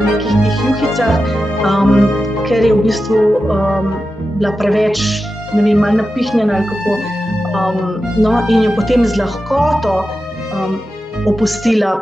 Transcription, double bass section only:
0.00 0.17 A#1 medium
0.32 0.93 G#1 medium
1.08 1.69 D#2 medium
1.85 2.47 C2 medium
2.62 3.25 C#2 medium
3.41 4.03 D#2 medium
4.19 4.82 D#2 medium
4.98 5.59 G#1 medium
5.75 6.36 D#2 medium
6.52 7.12 G#1 medium
7.28 7.88 G#1 medium
8.04 8.64 A#1 medium
8.80 9.42 A#1 medium
9.58 10.20 D#2 medium
10.35 10.98 D#2 soft
11.14 11.71 G#1 medium

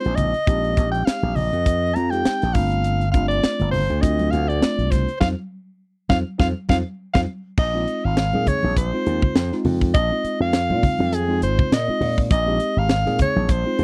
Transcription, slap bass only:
0.05 0.32 A#1 medium
0.47 0.74 A#1 medium
0.77 1.04 A#1 medium
1.23 1.50 A#1 medium
1.53 1.91 F2 medium
1.96 2.23 F2 medium
2.26 muted slap bass stroke soft
2.43 2.54 A#1 medium
2.55 3.10 G1 medium
3.14 3.41 G1 medium
3.44 muted slap bass stroke soft
3.61 3.87 G1 medium
3.90 4.28 D2 medium
4.33 4.60 D2 medium
4.62 muted slap bass stroke soft
4.78 5.05 C2 medium
5.21 5.34 F2 medium
6.10 6.22 F2 medium
6.40 6.52 F2 medium
6.69 6.82 F2 medium
7.15 7.25 F2 medium
7.58 7.85 A#1 medium
8.05 8.31 G#1 medium
8.34 8.46 A#2 medium
8.47 muted slap bass stroke soft
8.64 8.91 A#1 medium
9.06 9.21 D#2 medium
9.35 9.50 F2 medium
9.65 9.96 F2 medium
9.95 10.10 A#1 medium
10.24 muted slap bass stroke soft
10.40 10.71 F2 medium
10.70 10.82 A#2 medium
11.00 11.44 F2 medium
11.43 11.58 G#1 medium
11.72 11.87 A#2 medium
11.89 muted slap bass stroke soft
12.01 12.28 A#2 medium
12.31 12.58 A#1 medium
12.76 13.04 G#1 medium
13.07 13.19 A#2 medium
13.19 muted slap bass stroke soft
13.36 13.63 A#1 medium
13.79 13.84 D#2 medium

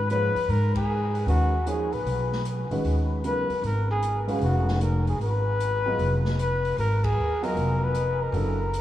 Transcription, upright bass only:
0.00 0.31 G#2 medium
0.35 muted upright bass stroke soft
0.48 1.23 G#2 medium
1.26 1.88 D#2 medium
1.92 2.04 A#1 medium
2.05 2.66 B1 medium
2.70 2.82 A#1 medium
2.84 3.45 D#2 medium
3.49 muted upright bass stroke soft
3.62 4.37 G#1 medium
4.39 5.14 F1 medium
5.18 5.93 G#1 medium
5.98 6.73 F1 medium
6.77 7.13 G#1 medium
7.16 7.53 D#2 medium
7.55 8.29 F1 medium
8.32 8.81 F#1 medium

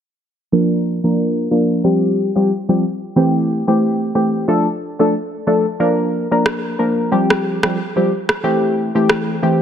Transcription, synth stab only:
0.52 1.00 F3 medium
0.52 1.00 A#3 medium
0.52 1.00 D4 medium
0.52 1.00 A#4 loud
1.04 1.48 F3 medium
1.04 1.48 A#3 medium
1.04 1.48 D4 medium
1.04 1.48 A#4 medium
1.51 1.82 F3 medium
1.51 1.82 A#3 medium
1.51 1.82 D4 medium
1.51 1.82 A#4 medium
1.84 2.31 F3 medium
1.84 2.31 G3 medium
1.84 2.31 C4 medium
1.84 2.32 G4 loud
2.35 2.51 F3 medium
2.35 2.51 G3 medium
2.35 2.51 C4 medium
2.35 2.51 G4 medium
2.69 2.84 F3 medium
2.69 2.84 G3 medium
2.69 2.84 C4 medium
2.69 2.84 G4 medium
3.16 3.63 E3 loud
3.16 3.63 A3 medium
3.16 3.63 C4 medium
3.16 3.63 G4 loud
3.67 4.12 E3 medium
3.67 4.12 A3 medium
3.67 4.12 C4 medium
3.67 4.12 G4 medium
4.15 4.46 E3 medium
4.15 4.46 A3 medium
4.15 4.46 C4 medium
4.15 4.46 G4 medium
4.48 4.67 F3 loud
4.48 4.67 A3 medium
4.48 4.67 D4 medium
4.48 4.67 A4 loud
4.99 5.14 F3 medium
4.99 5.14 A3 medium
4.99 5.15 D4 medium
4.99 5.15 A4 medium
5.47 5.66 F3 medium
5.47 5.66 A3 medium
5.47 5.66 D4 medium
5.47 5.66 A4 medium
5.80 6.27 F3 loud
5.80 6.27 A#3 medium
5.80 6.27 D4 medium
5.80 6.27 A#4 loud
6.31 6.75 F3 medium
6.31 6.75 A#3 medium
6.31 6.76 D4 medium
6.31 6.76 A#4 medium
6.79 7.09 F3 medium
6.79 7.10 A#3 medium
6.79 7.10 D4 medium
6.79 7.10 A#4 medium
7.11 7.59 F3 medium
7.11 7.59 G3 medium
7.11 7.59 C4 medium
7.11 7.59 G4 loud
7.63 7.78 F3 medium
7.63 7.78 G3 medium
7.63 7.78 C4 medium
7.63 7.78 G4 medium
7.96 8.11 F3 medium
7.96 8.11 G3 medium
7.96 8.11 C4 medium
7.96 8.11 G4 medium
8.43 8.91 E3 loud
8.43 8.91 A3 medium
8.43 8.91 C4 medium
8.43 8.91 G4 loud
8.95 9.39 E3 medium
8.95 9.39 A3 medium
8.95 9.39 C4 medium
8.95 9.39 G4 medium
9.42 9.61 E3 medium
9.42 9.61 A3 medium
9.42 9.61 C4 medium
9.42 9.61 G4 medium

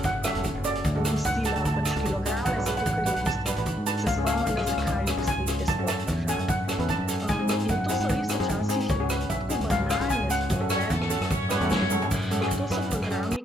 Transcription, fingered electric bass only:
0.00 0.29 F#1 medium
0.34 0.52 E1 medium
0.55 0.80 F#1 medium
0.84 1.19 D2 loud
1.25 1.52 C#2 medium
1.55 1.90 D2 medium
1.96 2.13 C#2 loud
2.16 2.42 C2 medium
2.46 2.81 B1 loud
2.86 3.13 A1 medium
3.17 3.52 B1 medium
3.57 3.74 A1 medium
3.77 4.03 G#2 medium
4.07 4.42 C#2 loud
4.47 4.74 B1 medium
4.77 5.13 C#2 medium
5.17 5.35 B1 loud
5.37 5.63 C#2 medium
5.68 6.03 F#2 loud
6.08 6.35 E2 medium
6.38 6.74 F#2 medium
6.78 6.96 E2 medium
6.98 7.24 F#2 medium
7.29 7.64 G#2 loud
7.69 7.96 F#2 medium
8.00 8.35 G#2 medium
8.40 8.57 F#2 loud
8.61 8.86 G#2 medium
8.89 9.24 C#2 loud
9.30 9.57 B1 medium
9.60 9.69 C#2 medium
9.70 9.97 C#2 loud
10.00 10.18 B1 medium
10.20 10.46 C#2 medium
10.50 10.85 F#2 loud
10.90 11.17 E2 medium
11.21 11.56 F#2 medium
11.61 11.78 E2 loud
11.81 12.07 F#2 medium
12.11 12.63 F#2 medium
12.70 13.36 F#2 medium

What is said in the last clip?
um, opustila pač kilograme, zato ker je v bistvu se spomnila, zakaj v bistvu jih je sploh držala. Um, in to so res včasih tako banalne zgodbe, um, ampak to so programi,